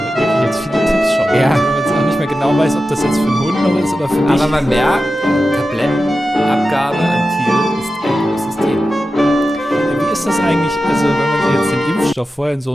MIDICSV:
0, 0, Header, 1, 6, 480
1, 0, Start_track
1, 0, Key_signature, -2, "minor"
1, 0, Tempo, 562324
1, 1097, Time_signature, 4, 2, 24, 8
1, 10351, End_track
2, 0, Start_track
2, 0, Title_t, "Violin section"
2, 0, Program_c, 0, 48
2, 2543, Note_on_c, 0, 84, 67
2, 2767, Note_off_c, 0, 84, 0
2, 2791, Note_on_c, 0, 86, 81
2, 3012, Note_off_c, 0, 86, 0
2, 3016, Note_on_c, 0, 84, 72
2, 3243, Note_off_c, 0, 84, 0
2, 3267, Note_on_c, 0, 82, 63
2, 3626, Note_off_c, 0, 82, 0
2, 6370, Note_on_c, 0, 86, 82
2, 6595, Note_off_c, 0, 86, 0
2, 6623, Note_on_c, 0, 84, 74
2, 6841, Note_off_c, 0, 84, 0
2, 6859, Note_on_c, 0, 83, 74
2, 6968, Note_off_c, 0, 83, 0
2, 6980, Note_on_c, 0, 81, 70
2, 7456, Note_off_c, 0, 81, 0
2, 9248, Note_on_c, 0, 82, 65
2, 9472, Note_off_c, 0, 82, 0
2, 9495, Note_on_c, 0, 84, 78
2, 9717, Note_off_c, 0, 84, 0
2, 9722, Note_on_c, 0, 86, 72
2, 9961, Note_on_c, 0, 84, 68
2, 9968, Note_off_c, 0, 86, 0
2, 10136, Note_off_c, 0, 84, 0
2, 10146, Note_on_c, 0, 84, 42
2, 10208, Note_on_c, 0, 82, 59
2, 10210, Note_off_c, 0, 84, 0
2, 10351, Note_off_c, 0, 82, 0
2, 10351, End_track
3, 0, Start_track
3, 0, Title_t, "Bandoneon"
3, 0, Program_c, 1, 23
3, 0, Note_on_c, 1, 77, 83
3, 107, Note_off_c, 1, 77, 0
3, 130, Note_on_c, 1, 76, 79
3, 356, Note_off_c, 1, 76, 0
3, 387, Note_on_c, 1, 74, 74
3, 493, Note_off_c, 1, 74, 0
3, 622, Note_on_c, 1, 76, 81
3, 1066, Note_off_c, 1, 76, 0
3, 1091, Note_on_c, 1, 78, 72
3, 1201, Note_off_c, 1, 78, 0
3, 1322, Note_on_c, 1, 74, 80
3, 1896, Note_off_c, 1, 74, 0
3, 1939, Note_on_c, 1, 69, 54
3, 2628, Note_off_c, 1, 69, 0
3, 3776, Note_on_c, 1, 70, 55
3, 3877, Note_off_c, 1, 70, 0
3, 4010, Note_on_c, 1, 72, 69
3, 4711, Note_on_c, 1, 74, 80
3, 4736, Note_off_c, 1, 72, 0
3, 4858, Note_on_c, 1, 75, 54
3, 4862, Note_off_c, 1, 74, 0
3, 4941, Note_off_c, 1, 75, 0
3, 4943, Note_on_c, 1, 74, 55
3, 5019, Note_on_c, 1, 72, 61
3, 5023, Note_off_c, 1, 74, 0
3, 5099, Note_off_c, 1, 72, 0
3, 5103, Note_on_c, 1, 74, 56
3, 5180, Note_off_c, 1, 74, 0
3, 5187, Note_on_c, 1, 78, 76
3, 5674, Note_on_c, 1, 82, 73
3, 5675, Note_off_c, 1, 78, 0
3, 5778, Note_off_c, 1, 82, 0
3, 5906, Note_on_c, 1, 81, 82
3, 6586, Note_off_c, 1, 81, 0
3, 7605, Note_on_c, 1, 73, 73
3, 7705, Note_off_c, 1, 73, 0
3, 7836, Note_on_c, 1, 74, 91
3, 8158, Note_off_c, 1, 74, 0
3, 8180, Note_on_c, 1, 72, 64
3, 8230, Note_on_c, 1, 74, 51
3, 8231, Note_off_c, 1, 72, 0
3, 8286, Note_on_c, 1, 72, 71
3, 8289, Note_off_c, 1, 74, 0
3, 8511, Note_off_c, 1, 72, 0
3, 8526, Note_on_c, 1, 74, 81
3, 8635, Note_off_c, 1, 74, 0
3, 8770, Note_on_c, 1, 70, 68
3, 10180, Note_off_c, 1, 70, 0
3, 10351, End_track
4, 0, Start_track
4, 0, Title_t, "String section"
4, 0, Program_c, 2, 48
4, 138, Note_on_c, 2, 61, 57
4, 143, Note_on_c, 2, 69, 70
4, 144, Note_on_c, 2, 67, 55
4, 339, Note_off_c, 2, 61, 0
4, 342, Note_off_c, 2, 67, 0
4, 342, Note_off_c, 2, 69, 0
4, 617, Note_on_c, 2, 67, 57
4, 618, Note_on_c, 2, 61, 59
4, 620, Note_on_c, 2, 69, 69
4, 818, Note_off_c, 2, 67, 0
4, 819, Note_off_c, 2, 61, 0
4, 820, Note_off_c, 2, 69, 0
4, 1101, Note_on_c, 2, 62, 60
4, 1102, Note_on_c, 2, 66, 58
4, 1103, Note_on_c, 2, 69, 63
4, 1301, Note_off_c, 2, 62, 0
4, 1301, Note_off_c, 2, 66, 0
4, 1302, Note_off_c, 2, 69, 0
4, 1581, Note_on_c, 2, 62, 60
4, 1585, Note_on_c, 2, 69, 68
4, 1586, Note_on_c, 2, 66, 56
4, 1781, Note_off_c, 2, 62, 0
4, 1783, Note_off_c, 2, 69, 0
4, 1784, Note_off_c, 2, 66, 0
4, 2062, Note_on_c, 2, 62, 57
4, 2064, Note_on_c, 2, 66, 51
4, 2065, Note_on_c, 2, 69, 65
4, 2263, Note_off_c, 2, 62, 0
4, 2264, Note_off_c, 2, 66, 0
4, 2264, Note_off_c, 2, 69, 0
4, 2542, Note_on_c, 2, 62, 56
4, 2544, Note_on_c, 2, 66, 49
4, 2547, Note_on_c, 2, 69, 60
4, 2745, Note_off_c, 2, 62, 0
4, 2746, Note_off_c, 2, 66, 0
4, 2747, Note_off_c, 2, 69, 0
4, 3018, Note_on_c, 2, 62, 62
4, 3023, Note_on_c, 2, 67, 58
4, 3023, Note_on_c, 2, 70, 64
4, 3223, Note_off_c, 2, 62, 0
4, 3226, Note_off_c, 2, 67, 0
4, 3226, Note_off_c, 2, 70, 0
4, 3500, Note_on_c, 2, 62, 61
4, 3504, Note_on_c, 2, 67, 52
4, 3504, Note_on_c, 2, 70, 64
4, 3704, Note_off_c, 2, 62, 0
4, 3706, Note_off_c, 2, 67, 0
4, 3706, Note_off_c, 2, 70, 0
4, 3984, Note_on_c, 2, 62, 57
4, 3984, Note_on_c, 2, 63, 57
4, 3985, Note_on_c, 2, 72, 70
4, 4185, Note_off_c, 2, 62, 0
4, 4185, Note_off_c, 2, 63, 0
4, 4186, Note_off_c, 2, 72, 0
4, 4461, Note_on_c, 2, 62, 64
4, 4462, Note_on_c, 2, 63, 56
4, 4465, Note_on_c, 2, 72, 72
4, 4662, Note_off_c, 2, 62, 0
4, 4663, Note_off_c, 2, 63, 0
4, 4664, Note_off_c, 2, 72, 0
4, 4937, Note_on_c, 2, 62, 63
4, 4938, Note_on_c, 2, 69, 72
4, 4939, Note_on_c, 2, 66, 56
4, 5140, Note_off_c, 2, 62, 0
4, 5140, Note_off_c, 2, 69, 0
4, 5141, Note_off_c, 2, 66, 0
4, 5419, Note_on_c, 2, 62, 63
4, 5419, Note_on_c, 2, 66, 57
4, 5422, Note_on_c, 2, 69, 74
4, 5619, Note_off_c, 2, 62, 0
4, 5619, Note_off_c, 2, 66, 0
4, 5620, Note_off_c, 2, 69, 0
4, 5895, Note_on_c, 2, 60, 60
4, 5899, Note_on_c, 2, 65, 54
4, 5899, Note_on_c, 2, 69, 67
4, 6097, Note_off_c, 2, 60, 0
4, 6099, Note_off_c, 2, 65, 0
4, 6099, Note_off_c, 2, 69, 0
4, 6373, Note_on_c, 2, 60, 57
4, 6377, Note_on_c, 2, 69, 68
4, 6378, Note_on_c, 2, 65, 59
4, 6575, Note_off_c, 2, 60, 0
4, 6577, Note_off_c, 2, 69, 0
4, 6578, Note_off_c, 2, 65, 0
4, 6853, Note_on_c, 2, 61, 66
4, 6853, Note_on_c, 2, 67, 61
4, 6855, Note_on_c, 2, 69, 78
4, 7054, Note_off_c, 2, 61, 0
4, 7054, Note_off_c, 2, 67, 0
4, 7055, Note_off_c, 2, 69, 0
4, 7334, Note_on_c, 2, 61, 70
4, 7337, Note_on_c, 2, 67, 60
4, 7340, Note_on_c, 2, 69, 67
4, 7534, Note_off_c, 2, 61, 0
4, 7536, Note_off_c, 2, 67, 0
4, 7537, Note_off_c, 2, 69, 0
4, 7812, Note_on_c, 2, 62, 67
4, 7814, Note_on_c, 2, 66, 52
4, 7814, Note_on_c, 2, 72, 76
4, 8012, Note_off_c, 2, 62, 0
4, 8013, Note_off_c, 2, 66, 0
4, 8013, Note_off_c, 2, 72, 0
4, 8283, Note_on_c, 2, 62, 60
4, 8285, Note_on_c, 2, 66, 57
4, 8288, Note_on_c, 2, 72, 70
4, 8487, Note_off_c, 2, 62, 0
4, 8489, Note_off_c, 2, 66, 0
4, 8490, Note_off_c, 2, 72, 0
4, 8765, Note_on_c, 2, 62, 68
4, 8766, Note_on_c, 2, 67, 62
4, 8768, Note_on_c, 2, 70, 77
4, 8968, Note_off_c, 2, 62, 0
4, 8969, Note_off_c, 2, 67, 0
4, 8970, Note_off_c, 2, 70, 0
4, 9236, Note_on_c, 2, 62, 59
4, 9239, Note_on_c, 2, 67, 55
4, 9242, Note_on_c, 2, 70, 72
4, 9445, Note_off_c, 2, 62, 0
4, 9446, Note_off_c, 2, 67, 0
4, 9447, Note_off_c, 2, 70, 0
4, 9721, Note_on_c, 2, 62, 57
4, 9722, Note_on_c, 2, 67, 58
4, 9725, Note_on_c, 2, 70, 69
4, 9929, Note_off_c, 2, 62, 0
4, 9929, Note_off_c, 2, 67, 0
4, 9930, Note_off_c, 2, 70, 0
4, 10209, Note_on_c, 2, 62, 65
4, 10212, Note_on_c, 2, 67, 56
4, 10212, Note_on_c, 2, 70, 67
4, 10351, Note_off_c, 2, 62, 0
4, 10351, Note_off_c, 2, 67, 0
4, 10351, Note_off_c, 2, 70, 0
4, 10351, End_track
5, 0, Start_track
5, 0, Title_t, "Upright piano"
5, 0, Program_c, 3, 0
5, 145, Note_on_c, 3, 57, 58
5, 146, Note_on_c, 3, 49, 62
5, 147, Note_on_c, 3, 45, 74
5, 147, Note_on_c, 3, 55, 61
5, 150, Note_on_c, 3, 64, 74
5, 152, Note_on_c, 3, 33, 73
5, 343, Note_off_c, 3, 49, 0
5, 343, Note_off_c, 3, 57, 0
5, 344, Note_off_c, 3, 45, 0
5, 344, Note_off_c, 3, 55, 0
5, 345, Note_off_c, 3, 64, 0
5, 347, Note_off_c, 3, 33, 0
5, 621, Note_on_c, 3, 57, 48
5, 622, Note_on_c, 3, 55, 44
5, 623, Note_on_c, 3, 40, 69
5, 623, Note_on_c, 3, 49, 52
5, 627, Note_on_c, 3, 64, 63
5, 630, Note_on_c, 3, 28, 63
5, 821, Note_off_c, 3, 49, 0
5, 821, Note_off_c, 3, 55, 0
5, 821, Note_off_c, 3, 57, 0
5, 822, Note_off_c, 3, 40, 0
5, 823, Note_off_c, 3, 64, 0
5, 825, Note_off_c, 3, 28, 0
5, 1100, Note_on_c, 3, 50, 68
5, 1102, Note_on_c, 3, 38, 65
5, 1102, Note_on_c, 3, 54, 50
5, 1105, Note_on_c, 3, 57, 53
5, 1105, Note_on_c, 3, 66, 64
5, 1301, Note_off_c, 3, 38, 0
5, 1301, Note_off_c, 3, 54, 0
5, 1303, Note_off_c, 3, 50, 0
5, 1303, Note_off_c, 3, 57, 0
5, 1303, Note_off_c, 3, 66, 0
5, 1574, Note_on_c, 3, 50, 62
5, 1579, Note_on_c, 3, 57, 54
5, 1580, Note_on_c, 3, 33, 69
5, 1581, Note_on_c, 3, 45, 75
5, 1585, Note_on_c, 3, 54, 58
5, 1587, Note_on_c, 3, 66, 63
5, 1778, Note_off_c, 3, 50, 0
5, 1780, Note_off_c, 3, 57, 0
5, 1781, Note_off_c, 3, 33, 0
5, 1781, Note_off_c, 3, 45, 0
5, 1783, Note_off_c, 3, 54, 0
5, 1784, Note_off_c, 3, 66, 0
5, 2067, Note_on_c, 3, 38, 68
5, 2067, Note_on_c, 3, 50, 68
5, 2070, Note_on_c, 3, 54, 51
5, 2071, Note_on_c, 3, 66, 65
5, 2076, Note_on_c, 3, 57, 54
5, 2265, Note_off_c, 3, 38, 0
5, 2266, Note_off_c, 3, 50, 0
5, 2267, Note_off_c, 3, 54, 0
5, 2267, Note_off_c, 3, 66, 0
5, 2270, Note_off_c, 3, 57, 0
5, 2540, Note_on_c, 3, 33, 55
5, 2542, Note_on_c, 3, 50, 53
5, 2543, Note_on_c, 3, 54, 45
5, 2544, Note_on_c, 3, 45, 59
5, 2544, Note_on_c, 3, 66, 57
5, 2545, Note_on_c, 3, 57, 46
5, 2743, Note_off_c, 3, 33, 0
5, 2744, Note_off_c, 3, 50, 0
5, 2745, Note_off_c, 3, 54, 0
5, 2746, Note_off_c, 3, 45, 0
5, 2746, Note_off_c, 3, 57, 0
5, 2746, Note_off_c, 3, 66, 0
5, 2853, Note_on_c, 3, 40, 36
5, 2903, Note_on_c, 3, 41, 49
5, 2908, Note_off_c, 3, 40, 0
5, 2958, Note_on_c, 3, 42, 58
5, 2963, Note_off_c, 3, 41, 0
5, 3010, Note_on_c, 3, 55, 50
5, 3011, Note_on_c, 3, 31, 61
5, 3012, Note_on_c, 3, 50, 50
5, 3012, Note_on_c, 3, 58, 49
5, 3014, Note_on_c, 3, 67, 58
5, 3015, Note_on_c, 3, 43, 69
5, 3021, Note_off_c, 3, 42, 0
5, 3219, Note_off_c, 3, 55, 0
5, 3220, Note_off_c, 3, 31, 0
5, 3220, Note_off_c, 3, 50, 0
5, 3220, Note_off_c, 3, 58, 0
5, 3221, Note_off_c, 3, 67, 0
5, 3222, Note_off_c, 3, 43, 0
5, 3492, Note_on_c, 3, 50, 71
5, 3497, Note_on_c, 3, 38, 79
5, 3497, Note_on_c, 3, 58, 59
5, 3497, Note_on_c, 3, 67, 68
5, 3499, Note_on_c, 3, 55, 55
5, 3701, Note_off_c, 3, 50, 0
5, 3702, Note_off_c, 3, 38, 0
5, 3702, Note_off_c, 3, 58, 0
5, 3702, Note_off_c, 3, 67, 0
5, 3704, Note_off_c, 3, 55, 0
5, 3975, Note_on_c, 3, 51, 57
5, 3979, Note_on_c, 3, 60, 54
5, 3981, Note_on_c, 3, 48, 70
5, 3982, Note_on_c, 3, 62, 54
5, 3985, Note_on_c, 3, 67, 69
5, 3986, Note_on_c, 3, 36, 68
5, 4181, Note_off_c, 3, 51, 0
5, 4183, Note_off_c, 3, 60, 0
5, 4184, Note_off_c, 3, 48, 0
5, 4184, Note_off_c, 3, 62, 0
5, 4185, Note_off_c, 3, 67, 0
5, 4186, Note_off_c, 3, 36, 0
5, 4460, Note_on_c, 3, 31, 64
5, 4460, Note_on_c, 3, 51, 55
5, 4460, Note_on_c, 3, 60, 51
5, 4461, Note_on_c, 3, 43, 61
5, 4461, Note_on_c, 3, 62, 46
5, 4463, Note_on_c, 3, 67, 59
5, 4662, Note_off_c, 3, 31, 0
5, 4662, Note_off_c, 3, 43, 0
5, 4662, Note_off_c, 3, 51, 0
5, 4662, Note_off_c, 3, 60, 0
5, 4663, Note_off_c, 3, 62, 0
5, 4664, Note_off_c, 3, 67, 0
5, 4931, Note_on_c, 3, 54, 54
5, 4933, Note_on_c, 3, 38, 64
5, 4934, Note_on_c, 3, 50, 68
5, 4937, Note_on_c, 3, 62, 50
5, 4940, Note_on_c, 3, 57, 50
5, 4941, Note_on_c, 3, 69, 59
5, 5136, Note_off_c, 3, 54, 0
5, 5137, Note_off_c, 3, 38, 0
5, 5138, Note_off_c, 3, 50, 0
5, 5139, Note_off_c, 3, 62, 0
5, 5141, Note_off_c, 3, 57, 0
5, 5141, Note_off_c, 3, 69, 0
5, 5410, Note_on_c, 3, 54, 62
5, 5413, Note_on_c, 3, 57, 57
5, 5415, Note_on_c, 3, 45, 77
5, 5418, Note_on_c, 3, 69, 67
5, 5419, Note_on_c, 3, 33, 76
5, 5420, Note_on_c, 3, 62, 64
5, 5615, Note_off_c, 3, 54, 0
5, 5616, Note_off_c, 3, 57, 0
5, 5617, Note_off_c, 3, 45, 0
5, 5618, Note_off_c, 3, 69, 0
5, 5619, Note_off_c, 3, 33, 0
5, 5620, Note_off_c, 3, 62, 0
5, 5899, Note_on_c, 3, 57, 58
5, 5900, Note_on_c, 3, 53, 75
5, 5904, Note_on_c, 3, 41, 69
5, 5905, Note_on_c, 3, 60, 52
5, 5906, Note_on_c, 3, 69, 71
5, 6099, Note_off_c, 3, 57, 0
5, 6101, Note_off_c, 3, 41, 0
5, 6101, Note_off_c, 3, 53, 0
5, 6102, Note_off_c, 3, 60, 0
5, 6102, Note_off_c, 3, 69, 0
5, 6370, Note_on_c, 3, 53, 52
5, 6373, Note_on_c, 3, 57, 50
5, 6373, Note_on_c, 3, 60, 50
5, 6373, Note_on_c, 3, 69, 60
5, 6374, Note_on_c, 3, 36, 61
5, 6378, Note_on_c, 3, 48, 61
5, 6574, Note_off_c, 3, 53, 0
5, 6575, Note_off_c, 3, 57, 0
5, 6575, Note_off_c, 3, 60, 0
5, 6575, Note_off_c, 3, 69, 0
5, 6576, Note_off_c, 3, 36, 0
5, 6578, Note_off_c, 3, 48, 0
5, 6851, Note_on_c, 3, 52, 55
5, 6854, Note_on_c, 3, 45, 68
5, 6855, Note_on_c, 3, 57, 53
5, 6855, Note_on_c, 3, 61, 55
5, 6857, Note_on_c, 3, 33, 71
5, 6857, Note_on_c, 3, 67, 64
5, 7053, Note_off_c, 3, 52, 0
5, 7055, Note_off_c, 3, 45, 0
5, 7055, Note_off_c, 3, 57, 0
5, 7055, Note_off_c, 3, 61, 0
5, 7056, Note_off_c, 3, 33, 0
5, 7056, Note_off_c, 3, 67, 0
5, 7320, Note_on_c, 3, 57, 61
5, 7323, Note_on_c, 3, 28, 75
5, 7323, Note_on_c, 3, 52, 67
5, 7325, Note_on_c, 3, 40, 80
5, 7328, Note_on_c, 3, 61, 61
5, 7330, Note_on_c, 3, 67, 76
5, 7528, Note_off_c, 3, 57, 0
5, 7529, Note_off_c, 3, 28, 0
5, 7529, Note_off_c, 3, 52, 0
5, 7530, Note_off_c, 3, 40, 0
5, 7531, Note_off_c, 3, 61, 0
5, 7532, Note_off_c, 3, 67, 0
5, 7789, Note_on_c, 3, 50, 77
5, 7791, Note_on_c, 3, 57, 59
5, 7792, Note_on_c, 3, 60, 60
5, 7796, Note_on_c, 3, 38, 79
5, 7797, Note_on_c, 3, 66, 65
5, 8002, Note_off_c, 3, 50, 0
5, 8002, Note_off_c, 3, 57, 0
5, 8002, Note_off_c, 3, 60, 0
5, 8004, Note_off_c, 3, 38, 0
5, 8005, Note_off_c, 3, 66, 0
5, 8282, Note_on_c, 3, 57, 50
5, 8283, Note_on_c, 3, 50, 58
5, 8284, Note_on_c, 3, 33, 71
5, 8284, Note_on_c, 3, 60, 49
5, 8285, Note_on_c, 3, 45, 65
5, 8291, Note_on_c, 3, 66, 57
5, 8487, Note_off_c, 3, 50, 0
5, 8487, Note_off_c, 3, 57, 0
5, 8488, Note_off_c, 3, 33, 0
5, 8488, Note_off_c, 3, 60, 0
5, 8489, Note_off_c, 3, 45, 0
5, 8491, Note_off_c, 3, 66, 0
5, 8590, Note_on_c, 3, 40, 40
5, 8644, Note_on_c, 3, 41, 56
5, 8649, Note_off_c, 3, 40, 0
5, 8706, Note_off_c, 3, 41, 0
5, 8718, Note_on_c, 3, 42, 61
5, 8773, Note_off_c, 3, 42, 0
5, 8775, Note_on_c, 3, 50, 56
5, 8777, Note_on_c, 3, 55, 50
5, 8780, Note_on_c, 3, 43, 65
5, 8781, Note_on_c, 3, 31, 67
5, 8783, Note_on_c, 3, 67, 68
5, 8784, Note_on_c, 3, 58, 52
5, 8973, Note_off_c, 3, 50, 0
5, 8974, Note_off_c, 3, 55, 0
5, 8976, Note_off_c, 3, 43, 0
5, 8977, Note_off_c, 3, 31, 0
5, 8977, Note_off_c, 3, 67, 0
5, 8978, Note_off_c, 3, 58, 0
5, 9249, Note_on_c, 3, 50, 73
5, 9251, Note_on_c, 3, 38, 79
5, 9252, Note_on_c, 3, 55, 59
5, 9253, Note_on_c, 3, 67, 71
5, 9254, Note_on_c, 3, 58, 57
5, 9452, Note_off_c, 3, 38, 0
5, 9452, Note_off_c, 3, 50, 0
5, 9453, Note_off_c, 3, 55, 0
5, 9453, Note_off_c, 3, 67, 0
5, 9454, Note_off_c, 3, 58, 0
5, 9717, Note_on_c, 3, 31, 67
5, 9718, Note_on_c, 3, 50, 59
5, 9719, Note_on_c, 3, 67, 69
5, 9720, Note_on_c, 3, 43, 73
5, 9720, Note_on_c, 3, 55, 57
5, 9727, Note_on_c, 3, 58, 58
5, 9927, Note_off_c, 3, 31, 0
5, 9927, Note_off_c, 3, 50, 0
5, 9928, Note_off_c, 3, 43, 0
5, 9928, Note_off_c, 3, 55, 0
5, 9928, Note_off_c, 3, 67, 0
5, 9932, Note_off_c, 3, 58, 0
5, 10202, Note_on_c, 3, 38, 62
5, 10205, Note_on_c, 3, 55, 52
5, 10205, Note_on_c, 3, 58, 49
5, 10207, Note_on_c, 3, 50, 55
5, 10211, Note_on_c, 3, 67, 60
5, 10351, Note_off_c, 3, 38, 0
5, 10351, Note_off_c, 3, 50, 0
5, 10351, Note_off_c, 3, 55, 0
5, 10351, Note_off_c, 3, 58, 0
5, 10351, Note_off_c, 3, 67, 0
5, 10351, End_track
6, 0, Start_track
6, 0, Title_t, "Double bass"
6, 0, Program_c, 4, 43
6, 141, Note_on_c, 4, 33, 72
6, 341, Note_off_c, 4, 33, 0
6, 629, Note_on_c, 4, 28, 78
6, 824, Note_off_c, 4, 28, 0
6, 1106, Note_on_c, 4, 38, 71
6, 1303, Note_off_c, 4, 38, 0
6, 1583, Note_on_c, 4, 33, 75
6, 1782, Note_off_c, 4, 33, 0
6, 2072, Note_on_c, 4, 38, 75
6, 2268, Note_off_c, 4, 38, 0
6, 2550, Note_on_c, 4, 33, 74
6, 2748, Note_off_c, 4, 33, 0
6, 2791, Note_on_c, 4, 29, 43
6, 3028, Note_off_c, 4, 29, 0
6, 3034, Note_on_c, 4, 31, 70
6, 3231, Note_off_c, 4, 31, 0
6, 3507, Note_on_c, 4, 38, 72
6, 3707, Note_off_c, 4, 38, 0
6, 3990, Note_on_c, 4, 36, 71
6, 4188, Note_off_c, 4, 36, 0
6, 4469, Note_on_c, 4, 31, 82
6, 4667, Note_off_c, 4, 31, 0
6, 4950, Note_on_c, 4, 38, 66
6, 5146, Note_off_c, 4, 38, 0
6, 5421, Note_on_c, 4, 33, 76
6, 5620, Note_off_c, 4, 33, 0
6, 5901, Note_on_c, 4, 41, 76
6, 6099, Note_off_c, 4, 41, 0
6, 6378, Note_on_c, 4, 36, 79
6, 6578, Note_off_c, 4, 36, 0
6, 6856, Note_on_c, 4, 33, 75
6, 7056, Note_off_c, 4, 33, 0
6, 7335, Note_on_c, 4, 28, 75
6, 7535, Note_off_c, 4, 28, 0
6, 7815, Note_on_c, 4, 38, 81
6, 8013, Note_off_c, 4, 38, 0
6, 8290, Note_on_c, 4, 33, 81
6, 8491, Note_off_c, 4, 33, 0
6, 8532, Note_on_c, 4, 29, 49
6, 8764, Note_off_c, 4, 29, 0
6, 8769, Note_on_c, 4, 31, 74
6, 8971, Note_off_c, 4, 31, 0
6, 9247, Note_on_c, 4, 38, 72
6, 9450, Note_off_c, 4, 38, 0
6, 9732, Note_on_c, 4, 31, 68
6, 9934, Note_off_c, 4, 31, 0
6, 10219, Note_on_c, 4, 38, 82
6, 10351, Note_off_c, 4, 38, 0
6, 10351, End_track
0, 0, End_of_file